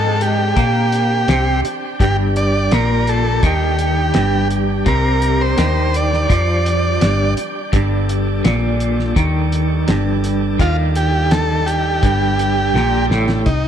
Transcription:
Already playing: picked electric bass G#2, clean electric guitar G#3, tonewheel organ C4 D4 G4, transistor combo organ A4
0.21 transistor combo organ G4, closed hi-hat
0.56 picked electric bass A#2, clean electric guitar A#3, kick, closed hi-hat
0.92 closed hi-hat
1.28 picked electric bass C2, clean electric guitar C3, snare, closed hi-hat
1.65 muted clean electric guitar stroke, closed hi-hat
2.00 picked electric bass G1, clean electric guitar G2, tonewheel organ G3, transistor combo organ G4, kick, closed hi-hat
2.36 transistor combo organ D5, closed hi-hat
2.71 picked electric bass A#1, clean electric guitar A#2, transistor combo organ A#4, snare, closed hi-hat
3.07 transistor combo organ A4, closed hi-hat
3.43 picked electric bass D#2, clean electric guitar D#3, transistor combo organ G4, kick, closed hi-hat
3.79 closed hi-hat
4.14 picked electric bass G1, clean electric guitar G2, snare, closed hi-hat
4.50 closed hi-hat
4.86 picked electric bass C2, clean electric guitar C3, transistor combo organ A#4, kick, closed hi-hat
5.22 closed hi-hat
5.41 transistor combo organ C5
5.58 picked electric bass D#2, clean electric guitar D#3, snare, closed hi-hat
5.94 transistor combo organ D5, closed hi-hat
6.13 snare
6.29 picked electric bass F2, clean electric guitar F3, kick, closed hi-hat
6.66 closed hi-hat
7.01 picked electric bass G1, clean electric guitar G2, snare, closed hi-hat
7.37 closed hi-hat
7.72 picked electric bass G1, clean electric guitar G2, tonewheel organ A4, kick, closed hi-hat
8.09 closed hi-hat
8.44 picked electric bass A#1, clean electric guitar A#2, snare, closed hi-hat
8.80 closed hi-hat
9.00 snare
9.16 picked electric bass D#2, clean electric guitar D#3, kick, closed hi-hat
9.52 closed hi-hat
9.88 picked electric bass G1, clean electric guitar G2, snare, closed hi-hat
10.24 closed hi-hat
10.59 picked electric bass D#2, clean electric guitar D#3, transistor combo organ F4, kick, closed hi-hat
10.95 transistor combo organ G4, closed hi-hat
11.31 transistor combo organ A4, snare, closed hi-hat
11.66 transistor combo organ G4, closed hi-hat
12.03 picked electric bass G1, clean electric guitar G2, kick, closed hi-hat
12.39 closed hi-hat
12.74 picked electric bass A#1, clean electric guitar A#2, snare
13.10 picked electric bass A1, clean electric guitar A2, snare
13.29 snare
13.46 picked electric bass C2, transistor combo organ D#4, kick, closed hi-hat

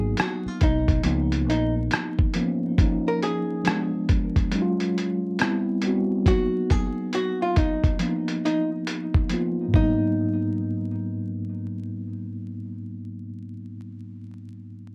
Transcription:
Already playing: fingered electric bass G#1, tine electric piano F#3 A#3 B3 D#4, hollow-body jazz guitar G#4
0.17 hollow-body jazz guitar F#4, cross-stick, closed hi-hat
0.46 hollow-body jazz guitar F4, muted fingered electric bass stroke
0.61 fingered electric bass B1, hollow-body jazz guitar D#4, kick, closed hi-hat
0.88 kick, closed hi-hat
1.03 fingered electric bass C#2, tine electric piano F3 A#3 B3 D#4, closed hi-hat
1.32 closed hi-hat
1.48 fingered electric bass A#1, hollow-body jazz guitar D#4, closed hi-hat
1.91 cross-stick, closed hi-hat
2.19 kick
2.34 tine electric piano F3 A#3 B3, closed hi-hat
2.39 tine electric piano C#4
2.78 tine electric piano F3 A#3 C#4 D#4, kick, closed hi-hat
3.08 hollow-body jazz guitar A#4
3.22 hollow-body jazz guitar G#4, closed hi-hat
3.64 tine electric piano F3 G#3 B3 D4, cross-stick, closed hi-hat
4.09 kick, closed hi-hat
4.36 kick, closed hi-hat
4.51 tine electric piano F#3 G#3 C#4 D#4, closed hi-hat
4.62 tine electric piano F4
4.80 closed hi-hat
4.98 closed hi-hat
5.39 tine electric piano G3 B3 C4 E4, cross-stick, closed hi-hat
5.82 tine electric piano G3 B3 C4, closed hi-hat
5.86 tine electric piano F#4
6.25 tine electric piano F#3 A#3 B3 D#4, hollow-body jazz guitar F#4, kick, closed hi-hat
6.70 hollow-body jazz guitar G#4, kick, closed hi-hat
7.13 hollow-body jazz guitar F#4, closed hi-hat
7.42 hollow-body jazz guitar F4
7.56 hollow-body jazz guitar D#4, kick, closed hi-hat
7.84 kick, closed hi-hat
7.99 tine electric piano F3 A#3 B3 D4, closed hi-hat
8.09 tine electric piano D#4
8.28 closed hi-hat
8.45 hollow-body jazz guitar D#4, closed hi-hat
8.87 closed hi-hat
9.14 kick
9.29 tine electric piano F3 A#3 B3, closed hi-hat
9.34 tine electric piano F4
9.68 tine electric piano G#2 F#3
9.74 tine electric piano A#3, hollow-body jazz guitar D#4, kick
9.79 tine electric piano B3 D#4

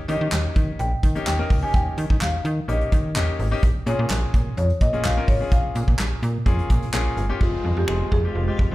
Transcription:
0.08 fm bass D#3, grand piano A#3 C#4 D#4 G4, marimba D#5, closed hi-hat
0.21 fm bass D#3
0.32 fm bass D#2, snare, clap, closed hi-hat
0.56 fm bass D#3, kick, closed hi-hat
0.79 fm bass A#1, marimba G5, closed hi-hat
1.03 fm bass D#3, kick, closed hi-hat
1.15 grand piano A#3 C#4 D#4 G4, closed hi-hat
1.26 fm bass D#2, marimba G5, snare, clap, closed hi-hat
1.39 grand piano A#3 C#4 D#4 A#4
1.50 fm bass C#2, kick, open hi-hat
1.63 grand piano A#3 C#4 D#4 G4, marimba G#5
1.74 fm bass D#2, marimba G5, kick, closed hi-hat
1.98 fm bass D#3, closed hi-hat
2.10 fm bass D#3, kick
2.21 fm bass D#2, marimba F5, snare, clap, closed hi-hat
2.45 fm bass D#3, closed hi-hat
2.68 fm bass A#1, grand piano A#3 C#4 D#4 G4, marimba D#5, closed hi-hat
2.81 closed hi-hat
2.92 fm bass D#3, kick, closed hi-hat
3.15 fm bass D#2, grand piano A#3 C#4 D#4 G4, snare, clap, closed hi-hat
3.39 fm bass G#1, open hi-hat
3.51 grand piano A#3 C#4 D#4 G4
3.63 fm bass A#1, kick, closed hi-hat
3.86 fm bass A#2, grand piano A#3 C#4 F4 G#4, marimba C#5, closed hi-hat
3.99 fm bass A#2
4.10 fm bass A#1, snare, clap, closed hi-hat
4.34 fm bass A#2, kick, closed hi-hat
4.57 fm bass F2, marimba C#5, closed hi-hat
4.70 closed hi-hat
4.81 fm bass A#2, marimba D#5, kick, closed hi-hat
4.93 grand piano A#3 C#4 F4 G#4, closed hi-hat
5.04 fm bass A#1, marimba F5, snare, clap, closed hi-hat
5.17 grand piano A#3 C#4 F4 A#4
5.28 fm bass G#1, marimba C#5, kick, open hi-hat
5.40 grand piano A#3 C#4 F4 G#4
5.52 fm bass A#1, marimba F5, kick, closed hi-hat
5.75 fm bass A#2, closed hi-hat
5.88 fm bass A#2, kick
5.99 fm bass A#1, snare, clap, closed hi-hat
6.23 fm bass A#2, closed hi-hat
6.46 fm bass F2, grand piano A#3 C#4 F4 G#4, kick, closed hi-hat
6.59 closed hi-hat
6.70 fm bass A#2, kick, closed hi-hat
6.82 closed hi-hat
6.93 fm bass A#1, grand piano A#3 C#4 F4 G#4, snare, clap, closed hi-hat
7.17 fm bass G1, closed hi-hat
7.29 grand piano A#3 C#4 F4 G4
7.40 fm bass F1, grand piano G#3 C4 F4 G#4, ambient pad G#3 F4 C5, marimba F4, kick, downlifter
7.64 fm bass F2
7.77 fm bass F2, marimba G4
7.88 fm bass F1, grand piano G#3 C4 F4 G#4, finger snap
8.12 fm bass F2, marimba G#4, kick
8.24 grand piano G#3 C4 F4 G4
8.35 fm bass F1
8.48 grand piano G#3 C4 F4 G4
8.59 fm bass F2, kick

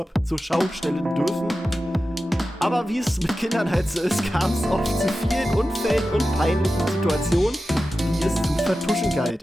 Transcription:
0.16 analog synth pad D4, kick
0.38 open hi-hat
0.53 tine electric piano F3 C4 E4, analog synth pad A4, snare
0.60 snare
0.83 tine electric piano F3 C4 E4, open hi-hat
1.05 tine electric piano F3 C4 E4
1.20 tine electric piano F3 C4 E4
1.28 open hi-hat
1.50 snare
1.65 kick
1.72 snare, open hi-hat
1.95 kick
2.17 open hi-hat
2.32 tine electric piano F3 C4 E4, kick, snare
2.40 snare
2.62 tine electric piano F3 C4 E4, open hi-hat
3.07 kick, open hi-hat
3.21 open hi-hat
3.29 snare
3.51 tine electric piano F3 C4 E4, snare, open hi-hat
3.74 detuned saw bass G1, analog synth pad G4, kick, tambourine
3.95 analog synth pad D5, open hi-hat, tambourine
4.11 detuned saw bass G2, tine electric piano A3 B3 F4, snare, tambourine
4.18 snare, tambourine
4.27 analog synth pad B5
4.34 detuned saw bass D2
4.41 tine electric piano A3 B3 F4, open hi-hat, tambourine
4.56 analog synth pad A5, tambourine
4.63 detuned saw bass D1, tine electric piano A3 B3 F4, tambourine
4.78 tine electric piano A3 B3 F4
4.86 detuned saw bass G1, open hi-hat, tambourine
5.00 soft synth lead D5, tambourine
5.08 snare
5.23 kick
5.31 soft synth lead F5, snare, open hi-hat, tambourine
5.45 detuned saw bass G1, soft synth lead F5, tambourine
5.53 kick, tambourine
5.75 open hi-hat, tambourine
5.90 detuned saw bass G2, tine electric piano A3 B3 F4, soft synth lead D5, kick, snare, tambourine
5.98 soft synth lead A4, snare, tambourine
6.13 detuned saw bass D2, soft synth lead A4
6.20 tine electric piano A3 B3 F4, open hi-hat, tambourine
6.36 tambourine
6.42 tambourine, swell
6.57 detuned saw bass G2
6.65 tine electric piano A3 B3 F4, kick, open hi-hat, tambourine
6.80 tine electric piano A3 B3 F4, open hi-hat, tambourine
6.87 soft synth lead G4, snare, tambourine
7.10 detuned saw bass D1, analog synth pad D4, snare, open hi-hat, tambourine
7.23 detuned saw bass A1, analog synth pad F4 A4, tambourine
7.32 detuned saw bass D1, kick, closed hi-hat, crash, tambourine
7.54 open hi-hat, tambourine
7.69 detuned saw bass D2, tine electric piano F3 C4 E4, snare, closed hi-hat, tambourine
7.77 snare, tambourine
7.92 detuned saw bass A1, closed hi-hat
7.99 tine electric piano F3 C4 E4, open hi-hat, tambourine
8.13 tambourine
8.21 detuned saw bass A1, tine electric piano F3 C4 E4, closed hi-hat, tambourine
8.36 tine electric piano F3 C4 E4, closed hi-hat
8.44 detuned saw bass D1, kick, open hi-hat, tambourine
8.58 soft synth lead D5, closed hi-hat, tambourine
8.66 snare, tambourine
8.81 closed hi-hat
8.89 soft synth lead F5, snare, open hi-hat, tambourine
9.03 detuned saw bass D1, soft synth lead F5, closed hi-hat, tambourine
9.11 closed hi-hat, tambourine
9.26 open hi-hat

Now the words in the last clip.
zur Schau stellen dürfen aber wie es mit Kindern halt so ist, kam es oft zu vielen Unfällen und peinlichen Situationen, die es zu vertuschen galt.